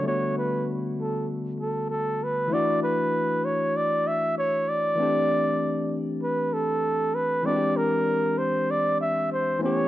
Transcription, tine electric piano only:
X:1
M:4/4
L:1/8
Q:"Swing 16ths" 1/4=97
K:D
V:1 name="Tine electric piano"
[D,G,A,B,F]8 | [E,A,DEF]8 | [E,A,=CDG]8 | [E,^G,^B,DF=G]6- [E,^G,B,DF=G] [E,A,=B,CG] |]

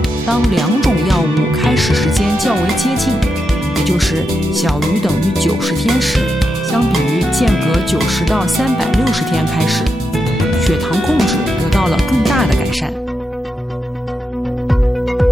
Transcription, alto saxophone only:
X:1
M:4/4
L:1/16
Q:1/4=113
K:Bphr
V:1 name="Alto saxophone"
z12 A2 B2 | G2 F2 G2 E2 D4 D3 z | z12 B2 c2- | c2 G2 A2 F2 E4 A2 B2 |
G2 F4 G4 z2 A2 B2- | B2 F2 G2 E2 D4 D3 z |]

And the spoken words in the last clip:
当两种药物开始时间较为接近，也就是小于等于九十天时，相比于间隔九十到三百六十天开始，血糖控制得到了更大的改善。